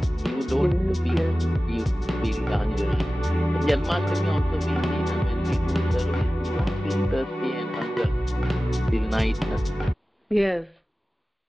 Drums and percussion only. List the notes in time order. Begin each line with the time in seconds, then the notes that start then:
0.03 kick, shaker
0.18 shaker
0.26 snare
0.41 shaker
0.48 shaker
0.72 kick
0.94 shaker
1.09 cross-stick
1.17 snare
1.40 shaker
1.55 kick
1.79 shaker
1.86 kick, shaker
2.02 shaker
2.09 snare
2.24 kick, shaker
2.32 shaker
2.47 cross-stick
2.55 kick
2.77 shaker
2.93 kick, cross-stick
3.00 snare
3.23 shaker
3.61 shaker
3.69 kick, shaker
3.84 shaker
3.92 snare
4.07 cross-stick, shaker
4.15 shaker
4.38 kick
4.61 shaker
4.76 cross-stick
4.84 snare
5.06 shaker
5.22 kick
5.45 shaker
5.52 kick, shaker
5.68 shaker
5.76 snare
5.91 kick, shaker
5.99 shaker
6.14 cross-stick
6.21 kick
6.44 shaker
6.59 kick, cross-stick
6.67 snare
6.90 shaker
7.05 kick
7.74 cross-stick
7.82 cross-stick
7.97 cross-stick
8.04 kick
8.27 shaker
8.43 cross-stick
8.50 snare
8.73 shaker
8.88 kick
9.12 shaker
9.19 kick, shaker
9.34 shaker
9.42 snare
9.57 kick, shaker
9.65 shaker
9.80 cross-stick
9.88 kick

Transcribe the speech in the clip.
You don't Yes, feel yes. you don't feel hungry. In Janmashtami also we see now when we do service, we don't feel thirsty and hunger till night. Na? yes